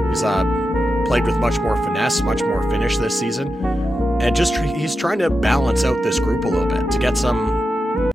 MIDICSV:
0, 0, Header, 1, 4, 480
1, 0, Start_track
1, 0, Tempo, 722892
1, 1683, Time_signature, 4, 2, 24, 8
1, 5389, End_track
2, 0, Start_track
2, 0, Title_t, "Flugelhorn"
2, 0, Program_c, 0, 56
2, 14, Note_on_c, 0, 69, 108
2, 488, Note_off_c, 0, 69, 0
2, 492, Note_on_c, 0, 70, 101
2, 735, Note_on_c, 0, 69, 102
2, 745, Note_off_c, 0, 70, 0
2, 974, Note_on_c, 0, 68, 99
2, 984, Note_off_c, 0, 69, 0
2, 1586, Note_off_c, 0, 68, 0
2, 1593, Note_on_c, 0, 70, 88
2, 1695, Note_on_c, 0, 68, 95
2, 1705, Note_off_c, 0, 70, 0
2, 2239, Note_off_c, 0, 68, 0
2, 2412, Note_on_c, 0, 66, 82
2, 2472, Note_off_c, 0, 66, 0
2, 2553, Note_on_c, 0, 65, 81
2, 3343, Note_off_c, 0, 65, 0
2, 3612, Note_on_c, 0, 70, 90
2, 4301, Note_off_c, 0, 70, 0
2, 4324, Note_on_c, 0, 69, 92
2, 4547, Note_off_c, 0, 69, 0
2, 4563, Note_on_c, 0, 68, 95
2, 4804, Note_on_c, 0, 69, 101
2, 4814, Note_off_c, 0, 68, 0
2, 5289, Note_on_c, 0, 71, 108
2, 5299, Note_off_c, 0, 69, 0
2, 5389, Note_off_c, 0, 71, 0
2, 5389, End_track
3, 0, Start_track
3, 0, Title_t, "Tine electric piano"
3, 0, Program_c, 1, 4
3, 0, Control_c, 1, 64, 127
3, 0, Note_on_c, 1, 51, 68
3, 0, Note_on_c, 1, 58, 65
3, 0, Note_on_c, 1, 59, 64
3, 0, Note_on_c, 1, 61, 68
3, 0, Note_on_c, 1, 66, 76
3, 227, Note_off_c, 1, 58, 0
3, 228, Note_on_c, 1, 53, 75
3, 235, Note_on_c, 1, 58, 68
3, 244, Note_off_c, 1, 59, 0
3, 244, Note_on_c, 1, 60, 65
3, 247, Note_off_c, 1, 61, 0
3, 250, Note_on_c, 1, 62, 70
3, 251, Note_off_c, 1, 66, 0
3, 251, Control_c, 1, 64, 0
3, 257, Note_on_c, 1, 69, 75
3, 258, Note_off_c, 1, 51, 0
3, 387, Control_c, 1, 64, 127
3, 435, Note_off_c, 1, 53, 0
3, 438, Note_off_c, 1, 58, 0
3, 442, Note_off_c, 1, 60, 0
3, 446, Note_off_c, 1, 62, 0
3, 449, Note_off_c, 1, 69, 0
3, 468, Note_on_c, 1, 53, 68
3, 476, Note_on_c, 1, 58, 65
3, 485, Note_on_c, 1, 60, 61
3, 492, Note_on_c, 1, 62, 64
3, 499, Note_on_c, 1, 72, 78
3, 708, Note_on_c, 1, 52, 67
3, 716, Note_off_c, 1, 53, 0
3, 717, Note_on_c, 1, 57, 67
3, 720, Note_off_c, 1, 58, 0
3, 722, Note_on_c, 1, 59, 64
3, 724, Note_off_c, 1, 60, 0
3, 727, Note_off_c, 1, 62, 0
3, 729, Note_on_c, 1, 61, 61
3, 731, Note_off_c, 1, 72, 0
3, 731, Control_c, 1, 64, 0
3, 738, Note_on_c, 1, 67, 62
3, 780, Note_off_c, 1, 67, 0
3, 781, Note_on_c, 1, 80, 80
3, 834, Control_c, 1, 64, 127
3, 1305, Note_off_c, 1, 52, 0
3, 1310, Note_off_c, 1, 57, 0
3, 1312, Note_off_c, 1, 59, 0
3, 1316, Note_off_c, 1, 61, 0
3, 1342, Note_off_c, 1, 80, 0
3, 1429, Note_on_c, 1, 54, 73
3, 1437, Note_on_c, 1, 59, 70
3, 1445, Note_on_c, 1, 61, 72
3, 1451, Control_c, 1, 64, 0
3, 1454, Note_on_c, 1, 63, 68
3, 1460, Note_on_c, 1, 68, 69
3, 1501, Note_off_c, 1, 68, 0
3, 1502, Note_on_c, 1, 70, 85
3, 1585, Control_c, 1, 64, 127
3, 2211, Note_off_c, 1, 54, 0
3, 2215, Note_off_c, 1, 59, 0
3, 2219, Note_off_c, 1, 61, 0
3, 2223, Note_off_c, 1, 63, 0
3, 2247, Note_off_c, 1, 70, 0
3, 2391, Note_on_c, 1, 54, 74
3, 2399, Note_on_c, 1, 59, 66
3, 2405, Note_on_c, 1, 61, 65
3, 2412, Note_on_c, 1, 63, 65
3, 2422, Note_on_c, 1, 73, 80
3, 2630, Note_on_c, 1, 56, 74
3, 2637, Note_off_c, 1, 54, 0
3, 2638, Note_on_c, 1, 58, 69
3, 2639, Note_off_c, 1, 61, 0
3, 2641, Note_off_c, 1, 59, 0
3, 2647, Note_off_c, 1, 63, 0
3, 2647, Note_on_c, 1, 61, 67
3, 2651, Control_c, 1, 64, 0
3, 2651, Note_on_c, 1, 65, 67
3, 2652, Note_off_c, 1, 73, 0
3, 2661, Note_on_c, 1, 70, 83
3, 2758, Control_c, 1, 64, 127
3, 3315, Note_off_c, 1, 56, 0
3, 3320, Note_off_c, 1, 58, 0
3, 3324, Note_off_c, 1, 61, 0
3, 3326, Note_off_c, 1, 65, 0
3, 3331, Note_off_c, 1, 70, 0
3, 3491, Note_on_c, 1, 56, 69
3, 3498, Note_on_c, 1, 58, 62
3, 3506, Note_on_c, 1, 61, 65
3, 3515, Note_on_c, 1, 65, 64
3, 3523, Note_on_c, 1, 73, 81
3, 3568, Note_off_c, 1, 56, 0
3, 3572, Note_off_c, 1, 58, 0
3, 3575, Note_off_c, 1, 61, 0
3, 3580, Note_off_c, 1, 65, 0
3, 3584, Note_off_c, 1, 73, 0
3, 3592, Note_on_c, 1, 54, 71
3, 3601, Note_on_c, 1, 59, 64
3, 3608, Note_on_c, 1, 61, 67
3, 3611, Control_c, 1, 64, 0
3, 3615, Note_on_c, 1, 62, 50
3, 3622, Note_on_c, 1, 70, 76
3, 3658, Note_off_c, 1, 62, 0
3, 3660, Note_on_c, 1, 63, 62
3, 3744, Control_c, 1, 64, 127
3, 4069, Note_on_c, 1, 53, 76
3, 4075, Note_on_c, 1, 58, 70
3, 4078, Note_off_c, 1, 54, 0
3, 4082, Note_off_c, 1, 59, 0
3, 4083, Note_on_c, 1, 60, 66
3, 4085, Note_off_c, 1, 61, 0
3, 4090, Control_c, 1, 64, 0
3, 4091, Note_on_c, 1, 62, 66
3, 4092, Note_off_c, 1, 70, 0
3, 4098, Note_on_c, 1, 69, 79
3, 4111, Note_off_c, 1, 63, 0
3, 4226, Control_c, 1, 64, 127
3, 4275, Note_off_c, 1, 53, 0
3, 4278, Note_off_c, 1, 58, 0
3, 4282, Note_off_c, 1, 60, 0
3, 4286, Note_off_c, 1, 62, 0
3, 4289, Note_off_c, 1, 69, 0
3, 4308, Note_on_c, 1, 53, 70
3, 4315, Note_on_c, 1, 58, 68
3, 4322, Note_on_c, 1, 60, 64
3, 4330, Note_on_c, 1, 62, 66
3, 4337, Note_on_c, 1, 69, 79
3, 4554, Note_on_c, 1, 57, 75
3, 4555, Note_off_c, 1, 53, 0
3, 4559, Note_off_c, 1, 58, 0
3, 4563, Note_off_c, 1, 60, 0
3, 4563, Note_on_c, 1, 59, 68
3, 4566, Note_off_c, 1, 62, 0
3, 4570, Note_off_c, 1, 69, 0
3, 4570, Control_c, 1, 64, 0
3, 4570, Note_on_c, 1, 61, 67
3, 4578, Note_on_c, 1, 64, 67
3, 4584, Note_on_c, 1, 67, 64
3, 4623, Note_off_c, 1, 67, 0
3, 4627, Note_on_c, 1, 80, 80
3, 4692, Control_c, 1, 64, 127
3, 5148, Note_off_c, 1, 57, 0
3, 5153, Note_off_c, 1, 59, 0
3, 5156, Note_off_c, 1, 61, 0
3, 5161, Note_off_c, 1, 64, 0
3, 5185, Note_off_c, 1, 80, 0
3, 5275, Note_on_c, 1, 54, 78
3, 5281, Note_on_c, 1, 58, 56
3, 5288, Note_on_c, 1, 61, 74
3, 5291, Control_c, 1, 64, 0
3, 5298, Note_on_c, 1, 63, 73
3, 5303, Note_on_c, 1, 71, 87
3, 5325, Note_on_c, 1, 59, 74
3, 5332, Note_off_c, 1, 58, 0
3, 5389, Note_off_c, 1, 54, 0
3, 5389, Note_off_c, 1, 59, 0
3, 5389, Note_off_c, 1, 61, 0
3, 5389, Note_off_c, 1, 63, 0
3, 5389, Note_off_c, 1, 71, 0
3, 5389, End_track
4, 0, Start_track
4, 0, Title_t, "Sub bass"
4, 0, Program_c, 2, 38
4, 0, Note_on_c, 2, 35, 108
4, 76, Note_off_c, 2, 35, 0
4, 244, Note_on_c, 2, 34, 89
4, 357, Note_off_c, 2, 34, 0
4, 385, Note_on_c, 2, 33, 45
4, 425, Note_off_c, 2, 33, 0
4, 484, Note_on_c, 2, 33, 87
4, 682, Note_off_c, 2, 33, 0
4, 725, Note_on_c, 2, 33, 88
4, 1036, Note_off_c, 2, 33, 0
4, 1105, Note_on_c, 2, 33, 79
4, 1188, Note_off_c, 2, 33, 0
4, 1445, Note_on_c, 2, 32, 98
4, 1558, Note_off_c, 2, 32, 0
4, 1684, Note_on_c, 2, 32, 109
4, 1996, Note_off_c, 2, 32, 0
4, 2304, Note_on_c, 2, 32, 47
4, 2344, Note_off_c, 2, 32, 0
4, 2406, Note_on_c, 2, 32, 93
4, 2603, Note_off_c, 2, 32, 0
4, 2646, Note_on_c, 2, 34, 94
4, 2957, Note_off_c, 2, 34, 0
4, 3027, Note_on_c, 2, 32, 86
4, 3109, Note_off_c, 2, 32, 0
4, 3510, Note_on_c, 2, 34, 89
4, 3591, Note_off_c, 2, 34, 0
4, 3613, Note_on_c, 2, 35, 107
4, 3921, Note_off_c, 2, 35, 0
4, 4094, Note_on_c, 2, 34, 94
4, 4203, Note_off_c, 2, 34, 0
4, 4234, Note_on_c, 2, 33, 46
4, 4271, Note_off_c, 2, 33, 0
4, 4335, Note_on_c, 2, 33, 82
4, 4528, Note_off_c, 2, 33, 0
4, 4575, Note_on_c, 2, 33, 91
4, 4882, Note_off_c, 2, 33, 0
4, 4951, Note_on_c, 2, 33, 87
4, 5032, Note_off_c, 2, 33, 0
4, 5293, Note_on_c, 2, 32, 95
4, 5389, Note_off_c, 2, 32, 0
4, 5389, End_track
0, 0, End_of_file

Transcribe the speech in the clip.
He's uh, played with much more finesse, much more finish this season, and just he's trying to balance out this group a little bit to get some,